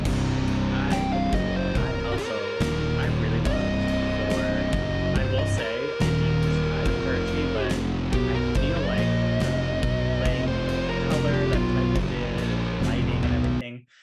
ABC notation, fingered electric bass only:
X:1
M:4/4
L:1/8
Q:1/4=71
K:Cphr
V:1 name="Fingered electric bass" clef=bass
C,,,3 ^F,,, C,,, z E,,,2 | C,,,3 ^F,,, C,,, z E,,,2 | F,,,3 =B,,, ^F,,, _B,,, =F,,, =B,,, | F,,,3 =B,,, ^F,,, _B,,, =F,,, =B,,, |]